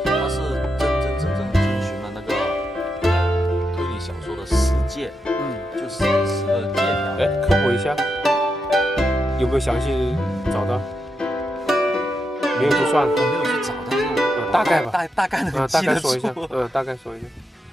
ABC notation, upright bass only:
X:1
M:4/4
L:1/8
Q:"Swing" 1/4=81
K:C
V:1 name="Upright bass" clef=bass
C,,3 G,, G,, z3 | F,,3 C,, C,, z3 | G,,3 D,, G,, z3 | C,,3 G,, G,, z3 |
[K:G] z8 |]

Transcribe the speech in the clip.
他是真真正正遵循了那个呃推理小说的十戒，嗯，就十十个借条。哎，科普一下，有没有详细找到？没有就算了我没有去找，但是我嗯大概吧大大概能啊，大记得概说一下住。，嗯，大概说一下。